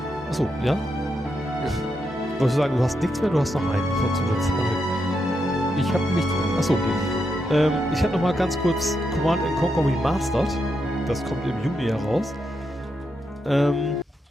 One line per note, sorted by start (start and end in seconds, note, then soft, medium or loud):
0.00 1.22 D2 medium
0.00 2.81 D2 medium
0.00 3.42 E3 medium
0.00 0.65 A3 medium
0.00 0.85 B3 medium
0.00 0.96 E4 medium
0.00 3.42 E4 medium
0.00 0.17 F#4 medium
0.00 0.45 F#4 medium
0.00 0.45 A4 medium
0.00 0.95 A4 medium
0.00 0.05 E5 medium
0.00 0.45 A5 medium
0.00 0.45 A5 loud
0.00 0.45 A5 medium
0.05 0.37 E5 soft
0.26 0.46 D5 medium
0.44 1.24 D4 medium
0.44 1.25 B4 medium
0.44 0.78 E5 medium
0.44 1.25 G5 loud
0.44 1.26 G5 medium
0.44 1.26 G5 loud
0.65 0.97 A3 medium
0.85 1.05 B3 soft
1.05 1.37 A3 medium
1.25 3.54 D2 medium
1.25 2.02 D4 medium
1.25 2.00 E4 medium
1.25 1.99 A4 medium
1.25 1.63 A4 medium
1.25 2.03 F#5 loud
1.25 2.02 F#5 medium
1.25 2.02 F#5 loud
1.45 1.76 E5 medium
1.64 1.96 A3 medium
1.64 2.02 A4 medium
1.84 2.04 B3 medium
2.03 2.34 A3 medium
2.03 3.60 E4 medium
2.03 2.42 E4 medium
2.03 3.55 A4 medium
2.03 2.80 A4 medium
2.03 2.81 E5 medium
2.03 2.81 E5 loud
2.03 2.81 E5 medium
2.23 2.54 F#4 medium
2.42 3.59 D4 medium
2.42 2.73 E5 medium
2.62 2.81 D5 medium
2.81 3.56 E1 medium
2.81 3.57 E2 medium
2.81 3.19 F#4 medium
2.81 3.12 E5 medium
3.00 3.31 A3 medium
3.19 3.58 G3 medium
3.19 3.39 B3 medium
3.38 7.30 F#2 medium
3.38 3.58 A3 medium
3.45 7.35 C#4 medium
3.49 7.39 A4 medium
3.54 7.47 F#1 medium
3.54 5.86 F#2 medium
3.54 7.44 C#5 medium
3.54 4.30 C#6 loud
3.54 4.31 C#6 loud
3.58 7.48 F#2 medium
3.58 8.30 A3 medium
3.58 5.12 C#4 medium
3.58 8.29 C#4 medium
3.58 3.96 C#4 medium
3.58 4.34 A4 medium
3.58 5.09 A4 medium
3.58 4.31 C#6 loud
3.77 4.08 C#5 medium
3.97 4.27 A3 medium
3.97 4.35 B3 medium
4.16 4.35 B3 medium
4.34 4.65 A3 medium
4.34 4.74 C#4 medium
4.34 4.73 F#4 medium
4.34 5.12 B5 loud
4.53 4.84 F#4 medium
4.73 5.90 F#4 medium
4.73 5.04 C#5 medium
4.92 5.11 C5 medium
5.11 5.89 C#4 medium
5.11 5.89 A4 medium
5.11 5.51 B4 medium
5.11 5.42 C#5 medium
5.11 5.90 A5 loud
5.11 5.88 A5 loud
5.11 5.90 A5 loud
5.31 5.62 A3 medium
5.50 5.70 B3 medium
5.50 5.90 A4 medium
5.70 6.02 A3 medium
5.89 7.43 F#2 medium
5.89 7.31 C#4 medium
5.89 6.67 F#4 medium
5.89 6.29 A4 medium
5.89 7.45 A4 loud
5.89 6.67 C#6 loud
5.89 6.69 C#6 loud
6.10 6.41 C#5 medium
6.29 6.61 A3 medium
6.29 6.68 B4 medium
6.49 6.68 B3 medium
6.68 7.00 A3 medium
6.68 7.46 F#4 medium
6.68 7.07 B4 medium
6.68 7.47 B5 loud
6.68 7.48 B5 loud
6.88 7.20 F#4 medium
7.08 7.47 A4 medium
7.08 7.40 C#5 medium
7.28 7.48 C5 medium
7.47 8.31 E1 medium
7.47 8.31 E2 medium
7.47 8.31 C#4 medium
7.47 8.31 A4 medium
7.47 8.32 A4 medium
7.47 7.81 C#5 medium
7.47 8.32 F#5 loud
7.47 8.33 F#5 loud
7.47 8.34 F#5 loud
7.69 8.03 A3 medium
7.91 8.12 B3 medium
8.13 12.05 C#3 medium
8.13 8.33 A3 medium
8.20 12.10 E4 medium
8.24 12.14 G#4 medium
8.29 13.26 C#2 medium
8.29 13.10 G#3 medium
8.29 9.12 E4 medium
8.29 9.14 G#4 medium
8.29 12.19 C#5 medium
8.29 9.12 B5 loud
8.33 13.27 C#2 medium
8.33 10.80 C#2 medium
8.33 13.10 E4 medium
8.33 9.92 E4 medium
8.33 9.80 G#4 medium
8.33 9.15 B5 loud
8.55 8.87 E5 medium
8.75 9.06 G#3 medium
8.95 9.14 A#3 medium
9.14 9.47 G#3 medium
9.14 9.96 F#4 medium
9.14 9.54 A#4 medium
9.14 9.96 A#5 loud
9.14 9.95 A#5 loud
9.35 9.67 G#4 soft
9.54 9.95 G#4 medium
9.54 9.88 E5 medium
9.76 9.96 D#5 soft
9.95 11.70 E4 medium
9.95 10.39 E4 medium
9.95 10.83 G#4 medium
9.95 11.70 G#4 medium
9.95 10.31 E5 soft
9.95 10.83 G#5 medium
9.95 10.83 G#5 loud
9.95 10.53 G#5 medium
10.18 10.53 G#3 medium
10.39 10.62 A#3 soft
10.39 10.83 D#5 medium
10.62 10.98 G#3 medium
10.83 13.44 C#2 medium
10.83 13.26 C#4 soft
10.83 13.22 A#4 medium
10.83 11.71 F#5 medium
10.83 11.73 F#5 medium
10.83 11.72 F#5 medium
11.07 11.42 E5 soft
11.29 11.64 G#3 soft
11.50 11.73 A#3 soft
11.72 12.08 G#3 soft
11.72 13.11 E4 medium
11.72 13.11 G#4 medium
11.72 12.61 E5 medium
11.95 12.30 G#4 soft
12.17 12.52 E5 soft
12.39 12.61 D#5 soft
12.61 12.96 E5 soft
12.82 13.18 G#3 soft
13.05 13.27 A#3 soft
13.27 13.48 G#3 soft
13.48 14.02 C#2 medium
13.48 14.02 C#3 medium
13.48 14.02 G#3 soft
13.48 14.02 F4 medium
13.48 14.02 C#5 medium
13.48 14.02 F5 medium
13.48 14.02 G#5 medium
13.77 14.02 G#3 soft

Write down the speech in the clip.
Achso, ja? Ja, Wolltest du sagen, du hast nichts mehr, du hast noch einen. Was wolltest du gerade sagen? Ich habe nichts mehr Ach so. in dem Sektor. Ähm, ich habe noch mal ganz kurz Command and Conquer Remastered. Das kommt im Juni heraus. Ähm,